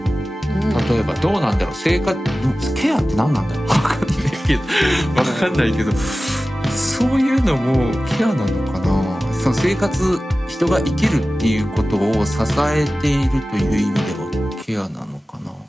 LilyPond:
<<
  \new Staff \with { instrumentName = "Analog synth pad" } { \time 4/4 \key d \dorian \tempo 4 = 82 << { <g'' c'''>1 | <a'' d'''>1 | <e'' b'' d'''>1 | <a'' d'''>2.~ <a'' d'''>8 <g'' c'''>8~ |
<g'' c'''>1 | } \\ { a'1 | c'1~ | c'1~ | c'2.~ c'8 a'8~ |
a'1 | } >> }
  \new Staff \with { instrumentName = "FM electric piano" } { \time 4/4 \key d \dorian <g c' d' f' a'>2~ <g c' d' f' a'>8 <g c' d' f' a'>4 <g c' d' f' a'>8 | <f c' d' e' a'>2~ <f c' d' e' a'>8 <f c' d' e' a'>4 <f c' d' e' a'>8 | <g c' d' e' b'>2~ <g c' d' e' b'>8 <g c' d' e' b'>4 <g c' d' e' b'>8 | <f c' d' e' a'>2~ <f c' d' e' a'>8 <f c' d' e' a'>4 <g c' d' f' a'>8 |
<g c' d' f' a'>2~ <g c' d' f' a'>8 <g c' d' f' a'>4 <g c' d' f' a'>8 | }
  \new Staff \with { instrumentName = "Fingered electric bass" } { \clef bass \time 4/4 \key d \dorian g,,16 r16 d,4 f,,16 r4 r16 g,,8 c,16 r16 | d,16 r16 a,,4 c,16 r8. c,16 d,16 r8 d,16 r16 | c,16 r16 g,,4 g,,16 r8. g,,16 c,16 r8 c,16 r16 | d,16 r16 a,,4 c,16 r8. c,16 d,8. g,,16 r16 |
g,,16 r16 d,4 f,,16 r8. d,16 r8. c,16 r16 | }
  \new DrumStaff \with { instrumentName = "Drums" } \drummode { \time 4/4 <hh bd>16 hh16 hh16 hh16 <hh sn>16 hh16 <hh sn>16 hh16 <hh bd>16 hh16 <hh bd>16 hh16 <hh sn>16 hh16 hh16 hh16 | <hh bd>16 hh16 hh16 hh16 <hh sn>16 hh16 <hh bd>16 hh16 <hh bd>16 hh16 hh16 hh16 <hh sn>16 hh16 hh16 hh16 | <hh bd>16 hh16 hh16 hh16 <hh sn>16 hh16 hh16 hh16 <hh bd>16 hh16 <hh bd>16 hh16 <hh sn>16 hh16 hh16 hh16 | <hh bd>16 hh16 hh16 hh16 <hh sn>16 hh16 <hh bd>16 hh16 <hh bd>16 hh16 hh16 hh16 <hh sn>16 hh16 hh16 hh16 |
<hh bd>16 hh16 hh16 hh16 <hh sn>16 hh16 <hh sn>16 <hh bd>16 <hh bd>16 hh16 <hh bd>16 hh16 <hh sn>16 hh16 hh16 hh16 | }
>>